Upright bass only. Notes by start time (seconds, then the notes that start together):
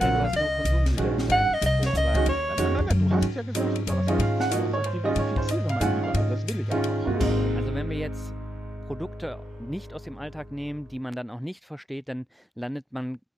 0.01 A#1
0.33 C#2
0.65 C2
0.98 A#1
1.29 G#1
1.50 muted upright bass stroke
1.61 C2
1.93 C#2
2.26 D#2
2.58 F2
2.90 F#2
3.21 G#2
3.87 F#2
4.19 G#2
5.16 G#2
5.80 G2
6.14 G#2
7.07 G2
7.20 G#1